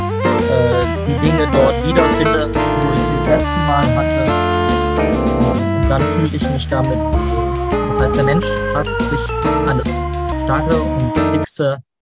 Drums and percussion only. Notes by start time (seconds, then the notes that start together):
0.23 ride
0.38 kick, snare, hi-hat pedal, ride
0.67 ride
0.81 kick, ride
1.09 ride
1.25 kick, snare, hi-hat pedal, ride
1.52 snare, ride
1.67 kick, ride
1.95 ride
2.10 kick, snare, hi-hat pedal, ride
2.38 ride
2.53 kick, ride
2.82 ride
2.96 kick, snare, hi-hat pedal, ride
3.25 ride
3.39 kick, ride
3.67 ride
3.82 kick, snare, hi-hat pedal, ride
4.10 ride
4.26 kick, ride
4.53 ride
4.69 kick, snare, hi-hat pedal, ride
4.96 ride
5.12 snare
5.26 snare
5.40 snare
5.54 snare, hi-hat pedal
5.83 kick, crash
5.98 kick
6.25 ride
6.41 kick, snare, hi-hat pedal, ride
6.69 ride
6.84 kick, ride
7.12 kick, crash
7.27 hi-hat pedal
7.55 ride
7.70 kick, ride
7.99 kick, ride
8.14 snare, hi-hat pedal, ride
8.42 ride
8.56 kick, ride
8.84 ride
8.99 kick, snare, hi-hat pedal, ride
9.27 ride
9.42 kick, ride
9.70 ride
9.85 kick, snare, hi-hat pedal, ride
10.13 ride
10.29 kick, ride
10.57 ride
10.71 kick, snare, hi-hat pedal, ride
11.00 ride
11.15 kick, ride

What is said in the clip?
äh, die Dinge dort wiederfinde, wo ich sie das letzte Mal hatte. Ähm, und dann fühle ich mich damit wohl. Das heißt, der Mensch passt sich an das starre und fixe